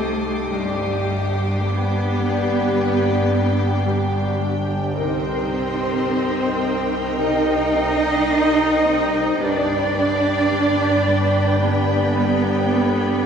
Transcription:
0.00 0.52 C2 soft
0.00 0.53 C2 medium
0.00 0.56 C3 medium
0.00 0.52 A3 medium
0.00 0.56 C4 soft
0.00 0.48 D#4 soft
0.00 0.48 D#4 medium
0.00 0.48 G4 soft
0.00 0.48 G4 medium
0.00 0.48 G4 soft
0.00 0.52 A4 medium
0.00 0.52 D#5 soft
0.00 0.48 G5 medium
0.00 0.48 G5 soft
0.00 4.36 D6 soft
0.00 2.15 D#6 soft
0.00 4.37 C7 soft
0.51 4.96 G1 medium
0.51 4.92 G1 medium
0.51 1.06 G2 medium
0.51 1.63 G3 medium
0.51 4.96 D4 soft
0.51 4.92 D4 medium
0.51 4.79 D4 medium
0.51 4.92 G4 medium
0.51 4.92 G4 soft
0.51 4.79 G4 medium
0.51 1.61 G4 medium
0.51 4.92 G5 medium
0.51 4.92 G5 soft
1.07 1.61 G2 soft
1.62 2.72 G2 soft
1.62 4.41 B3 medium
1.62 4.41 B4 medium
2.18 3.28 G3 soft
2.74 5.00 G2 medium
3.29 3.84 G3 soft
3.85 4.39 G3 soft
4.40 8.30 G3 soft
4.95 9.36 C2 medium
4.95 9.41 C2 medium
4.95 5.50 C3 medium
4.95 7.15 C4 medium
4.95 9.40 D#4 medium
4.95 5.40 D#4 medium
4.95 9.36 G4 soft
4.95 9.40 A#4 medium
4.95 5.40 A#4 medium
4.95 7.14 C5 medium
4.95 9.40 D#5 soft
4.95 9.37 G5 medium
4.95 9.40 A#5 soft
5.51 6.05 C3 soft
6.07 7.17 C3 soft
6.63 7.72 C4 soft
7.17 9.45 C3 medium
7.17 7.61 D#4 medium
7.17 9.41 D#4 medium
7.17 7.62 A#4 medium
7.17 9.41 D#5 medium
7.74 8.27 C4 medium
8.28 8.84 C4 soft
8.85 9.45 C4 soft
9.38 13.26 G1 medium
9.38 9.94 G2 medium
9.38 13.26 D4 medium
9.38 9.84 D4 medium
9.38 11.59 D4 medium
9.38 13.26 G4 soft
9.38 13.26 B4 medium
9.38 9.84 B4 medium
9.38 13.26 D5 medium
9.38 11.63 D5 medium
9.38 13.26 G5 medium
9.38 13.26 B5 medium
9.95 10.49 G2 medium
10.50 11.61 G2 medium
11.06 12.18 G3 soft
11.62 13.26 G2 medium
11.62 13.26 B3 medium
11.62 12.06 D4 medium
11.62 12.06 B4 medium
11.62 13.26 B4 medium
12.19 12.72 G3 medium
12.74 13.26 G3 soft

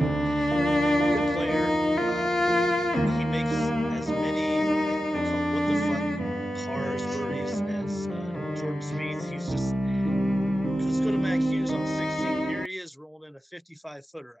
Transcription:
0.00 0.48 D2 medium
0.00 1.48 D4 medium
0.51 0.96 F3 medium
0.51 0.96 A#3 soft
0.51 0.96 F4 medium
0.99 1.45 F3 soft
0.99 1.45 A#3 soft
0.99 1.45 F4 medium
1.48 1.94 F3 medium
1.48 1.94 A#3 soft
1.48 1.99 D#4 medium
1.48 1.95 F4 medium
1.97 2.43 F3 medium
1.97 2.44 A#3 medium
1.97 2.98 F4 loud
1.97 2.44 F4 medium
2.47 2.92 F3 medium
2.47 2.92 A#3 medium
2.47 2.92 F4 medium
2.96 3.49 D#2 medium
2.96 3.05 A#3 medium
3.04 3.11 G#3 medium
3.09 4.06 A#3 medium
3.50 4.03 G3 soft
3.50 4.03 A#3 soft
3.50 4.03 D#4 soft
4.07 4.57 G3 soft
4.07 4.57 A#3 soft
4.07 4.57 D#4 soft
4.07 5.16 D#4 medium
4.61 5.10 G3 soft
4.61 5.10 A#3 soft
4.61 5.10 D#4 soft
5.14 5.65 F2 medium
5.14 6.21 D4 medium
5.66 6.16 D3 soft
5.66 6.16 G#3 soft
5.66 6.16 D4 soft
6.20 6.73 G2 medium
6.20 7.56 B3 medium
6.75 7.25 D3 soft
6.75 7.25 G3 soft
6.75 7.25 D4 soft
7.28 7.78 D3 soft
7.28 7.78 G3 soft
7.28 7.78 D4 soft
7.54 7.83 G#3 medium
7.82 8.32 D3 soft
7.82 8.32 G3 soft
7.82 8.12 G3 medium
7.82 8.32 D4 soft
8.10 8.38 F3 medium
8.36 8.88 D3 soft
8.36 8.66 D#3 medium
8.36 8.87 G3 soft
8.36 8.88 D4 soft
8.65 8.94 D3 medium
8.91 9.42 D3 soft
8.91 9.22 D#3 medium
8.91 9.43 G3 soft
8.91 9.43 D4 soft
9.20 9.51 F3 medium
9.47 10.03 C2 medium
9.47 10.66 G3 medium
10.05 10.60 D#3 soft
10.05 10.60 G3 soft
10.05 10.60 C4 soft
10.64 11.13 D#3 soft
10.64 11.14 G3 soft
10.64 11.71 C4 medium
10.64 11.14 C4 soft
11.17 11.64 D#3 soft
11.17 11.65 G3 soft
11.17 11.65 C4 soft
11.69 12.15 D#3 soft
11.69 12.15 G3 soft
11.69 12.15 C4 soft
11.69 12.65 D#4 medium
12.19 12.63 D#3 soft
12.19 12.63 G3 soft
12.19 12.63 C4 soft

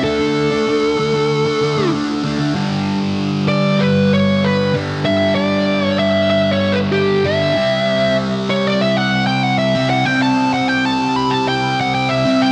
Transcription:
0.03 0.51 D3 medium
0.03 0.20 A3 medium
0.03 0.18 D4 medium
0.03 1.88 A4 medium
0.19 0.51 A3 medium
0.19 0.49 D4 medium
0.51 0.67 A3 medium
0.51 0.67 D4 medium
0.66 0.96 D3 medium
0.66 0.97 A3 medium
0.66 0.98 D4 medium
0.97 1.45 D3 medium
0.97 1.14 A3 medium
0.97 1.12 D4 medium
1.13 1.46 A3 medium
1.13 1.44 D4 medium
1.45 1.61 A3 medium
1.45 1.62 D4 medium
1.61 1.91 D3 medium
1.61 1.77 A3 medium
1.61 1.75 D4 medium
1.76 1.92 A3 medium
1.76 1.93 D4 medium
1.92 2.22 D3 medium
1.92 2.23 A3 medium
1.92 2.24 D4 medium
2.23 2.53 D3 medium
2.23 2.39 A3 medium
2.23 2.37 D4 medium
2.39 2.54 A3 medium
2.39 2.53 D4 medium
2.53 4.72 G2 medium
2.53 4.72 D3 medium
2.53 4.73 G3 medium
3.48 3.81 D5 loud
3.80 4.13 B4 medium
4.13 4.45 C#5 medium
4.44 4.73 B4 medium
4.74 5.04 G2 medium
4.74 5.04 D3 medium
4.74 5.07 G3 medium
5.05 7.23 G2 medium
5.05 7.24 D3 medium
5.05 7.24 G3 medium
5.05 5.35 E5 loud
5.35 5.81 D5 loud
5.81 5.99 C#5 loud
5.99 6.29 E5 loud
6.30 6.52 E5 loud
6.52 6.74 C#5 medium
6.72 6.78 B4 medium
6.92 7.25 G4 medium
7.24 7.55 G2 medium
7.24 7.55 D3 medium
7.24 7.56 G3 medium
7.24 8.15 E5 medium
7.55 9.73 C3 medium
7.55 9.75 G3 medium
7.55 9.73 C4 medium
8.50 8.67 C#5 medium
8.67 8.83 D5 medium
8.81 8.97 E5 medium
8.97 9.27 F#5 medium
9.27 9.43 G5 medium
9.43 9.58 F#5 medium
9.59 9.88 E5 medium
9.74 10.04 C3 medium
9.74 10.06 G3 medium
9.74 10.04 C4 medium
9.90 10.06 F#5 medium
10.05 12.24 C3 medium
10.05 12.25 G3 medium
10.05 12.23 C4 loud
10.05 10.22 G5 medium
10.22 10.53 A5 medium
10.54 10.68 F#5 medium
10.68 10.85 G5 medium
10.85 11.18 A5 medium
11.16 11.33 B5 medium
11.31 11.48 A5 loud
11.48 11.80 G5 medium
11.81 11.94 F#5 medium
11.95 12.09 G5 medium
12.09 12.42 E5 medium
12.25 12.52 C3 medium
12.25 12.52 G3 medium
12.25 12.52 C4 medium
12.42 12.52 G5 medium

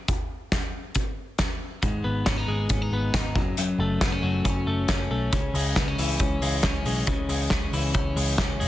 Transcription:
0.08 kick loud
0.08 closed hi-hat medium
0.52 kick medium
0.52 snare medium
0.52 closed hi-hat medium
0.95 kick medium
0.95 closed hi-hat medium
1.38 kick loud
1.38 snare medium
1.38 closed hi-hat medium
1.82 2.01 G#1 medium
1.82 3.35 G#2 medium
1.82 kick medium
1.82 closed hi-hat medium
2.04 2.23 G#1 medium
2.04 2.92 B3 medium
2.26 2.38 C#4 medium
2.26 kick loud
2.26 snare loud
2.26 closed hi-hat medium
2.38 2.70 D#4 medium
2.48 2.66 G#1 medium
2.48 3.40 G#3 medium
2.69 2.88 G#1 medium
2.69 2.82 C#4 medium
2.69 kick medium
2.69 closed hi-hat medium
2.82 3.13 D#4 medium
2.91 3.09 G#1 medium
2.91 3.41 B3 medium
3.14 3.41 D#4 medium
3.14 kick loud
3.14 snare medium
3.14 closed hi-hat medium
3.35 3.71 F#1 medium
3.35 3.57 F#2 medium
3.35 kick medium
3.57 5.33 F#2 medium
3.57 closed hi-hat medium
3.78 3.97 F#1 loud
3.78 4.66 A3 medium
4.01 4.12 B3 medium
4.01 kick loud
4.01 snare loud
4.01 closed hi-hat medium
4.12 4.43 C#4 medium
4.22 4.40 F#1 medium
4.22 5.37 F#3 soft
4.45 4.63 F#1 medium
4.45 4.89 C#4 medium
4.45 kick medium
4.45 closed hi-hat medium
4.66 4.84 F#1 medium
4.66 5.10 A3 medium
4.88 5.77 C#4 medium
4.88 kick medium
4.88 snare medium
4.88 closed hi-hat medium
5.11 5.29 B1 medium
5.11 5.37 A3 medium
5.33 5.51 C#2 loud
5.33 7.07 C#3 medium
5.33 kick loud
5.33 closed hi-hat medium
5.54 5.72 C#2 medium
5.54 6.42 G#3 medium
5.54 open hi-hat medium
5.76 5.94 C#2 medium
5.76 5.88 B3 medium
5.76 kick loud
5.76 snare loud
5.76 closed hi-hat medium
5.88 6.19 C#4 medium
5.98 6.16 C#2 medium
5.98 7.72 E3 soft
5.98 open hi-hat medium
6.19 6.38 C#2 medium
6.19 6.64 C#4 medium
6.19 kick medium
6.19 closed hi-hat medium
6.42 6.60 C#2 medium
6.42 6.85 G#3 medium
6.42 open hi-hat medium
6.63 6.82 C#2 medium
6.63 7.51 C#4 medium
6.63 kick medium
6.63 snare loud
6.63 closed hi-hat medium
6.85 7.03 B1 medium
6.85 7.29 G#3 medium
6.85 open hi-hat medium
7.07 7.25 C#2 medium
7.07 8.67 C#3 medium
7.07 kick medium
7.07 closed hi-hat medium
7.28 7.47 C#2 medium
7.28 8.16 G#3 medium
7.28 open hi-hat medium
7.50 7.69 C#2 medium
7.50 7.94 C#4 medium
7.50 kick loud
7.50 snare loud
7.73 7.91 C#2 medium
7.73 8.67 E3 medium
7.73 open hi-hat medium
7.94 8.13 C#2 loud
7.94 8.38 C#4 medium
7.94 kick medium
7.94 closed hi-hat medium
8.16 8.34 C#2 medium
8.16 8.60 G#3 medium
8.16 open hi-hat medium
8.38 8.56 C#2 medium
8.38 8.67 C#4 medium
8.38 kick loud
8.38 snare loud
8.38 closed hi-hat medium
8.60 8.67 E1 medium
8.60 8.67 G#3 medium
8.60 open hi-hat medium

